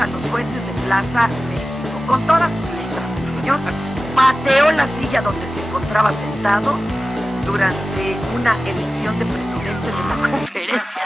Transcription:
Already playing: E1 E2 B2 E3 E4 G4 B4
0.10 tambourine
0.22 D2 D3 A3 E4 G4 B4, snare, ride, tambourine
0.26 D4
0.48 A#1 A#2 F3, ride, tambourine
0.53 A#3
0.63 tambourine
0.76 B1 B2 F#3 B3 E4 G4 B4, kick, snare, ride, tambourine
0.90 tambourine
1.03 E1 E2 B2 E3, kick, ride, tambourine
1.17 tambourine
1.29 E4 G4 B4, snare, ride, tambourine
1.54 D2 D3 D4 A4 D5, kick, ride, tambourine
1.58 A3 D4
1.84 snare, ride, tambourine
1.98 tambourine
2.09 A1 A2 E3 A3 E4 A4 E5, ride, tambourine
2.24 tambourine
2.37 snare, ride, tambourine
2.64 B1 B2 F#3 B3 F#4 B4 F#5, kick, tambourine, crash
2.77 tambourine
2.91 snare, tambourine
3.03 tambourine
3.16 E1 E2 B2 E3 G4 B4 E5, kick, ride, tambourine
3.30 tambourine
3.42 G1 G2 D3 G3 G4 D5 G5, snare, ride, tambourine
3.58 tambourine
3.70 kick, ride, tambourine
3.95 E1 E2 B2 E3 G4 B4 E5, kick, snare, ride, tambourine
4.11 tambourine
4.23 ride, tambourine
4.37 tambourine
4.49 D2 D3 A3 D4 G4 B4 G5, snare, ride, tambourine
4.75 A#1 A#2 F3 A#3, ride, tambourine
4.90 tambourine
5.02 B1 B2 F#3 B3 G4 B4 E5, kick, snare, ride, tambourine
5.17 tambourine
5.29 E1 E2 B2 E3, kick, ride, tambourine
5.43 tambourine
5.56 G4 B4 E5, snare, ride, tambourine
5.70 tambourine
5.82 D2 D3 A3 D4 A4, kick, ride, tambourine
5.87 D4 D5
6.09 snare, ride, tambourine
6.25 tambourine
6.34 A1 A2 E3 A3, ride, tambourine
6.39 E4 A4 E5
6.50 tambourine
6.62 snare, ride, tambourine
6.88 B1 B2 F#3 B3 F#4 B4 F#5, kick, tambourine, crash
7.03 tambourine
7.16 snare, tambourine
7.30 tambourine
7.42 E1 E2 B2 E3 G4 B4 E5, kick, ride, tambourine
7.56 tambourine
7.68 G1 G2 D3 G3 G4 D5 G5, snare, ride, tambourine
7.82 tambourine
7.95 kick, ride, tambourine
8.09 tambourine
8.22 E1 E2 B2 E3 G4 B4 E5, kick, snare, tambourine, crash
8.38 tambourine
8.49 ride
8.63 tambourine
8.75 D2 D3 A3 D4 G4 B4 E5, snare, ride, tambourine
9.02 A#1 A#2 F3 A#3, ride, tambourine
9.17 tambourine
9.29 B1 B2 F#3 B3 G4 B4 F#5, kick, snare, ride, tambourine
9.42 tambourine
9.56 E1 E2 B2 E3, kick, ride, tambourine
9.69 tambourine
9.81 G4 B4 G5, snare, ride, tambourine
9.95 tambourine
10.08 D2 D3 A3 D4 A4 D5, kick, tambourine, crash
10.36 snare, tambourine

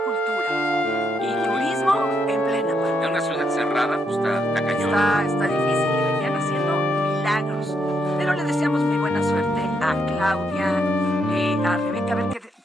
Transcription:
Already playing: A4 F5
0.49 D3 F4
0.84 A2
1.19 A#2 G4 G5
1.56 C3
1.92 C#3 A4 E5
2.27 C#5
2.62 E3 C#5
3.33 D3 F4 D5
3.70 G4
4.05 A#2 G3 G4 D5
4.42 D#3
4.77 G2 D3 A#4
5.13 D3 F4
5.48 C3 D#3 G4 D#5
5.85 C3 A4
6.20 D3 G3 G4 D5
6.57 F3
6.94 G3
7.29 A3
7.66 D3 F#3 A4 D5
8.02 F#3
8.37 D3 D4 A#4
9.10 G2 A#3
9.45 D2
9.80 D#2 C4 D#5
10.16 F2
10.52 F#2 D4 D5
11.22 A2 D5
11.57 C5
11.92 G2 A#3 D5
12.29 C4

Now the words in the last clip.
cultura y, Y turismo. turismo. en plena En pandemia. una ciudad cerrada, pues está, está cañón. Está, está difícil y venían haciendo milagros. Pero le deseamos muy buena suerte a Claudia, eh, a Rebeca, a ver qué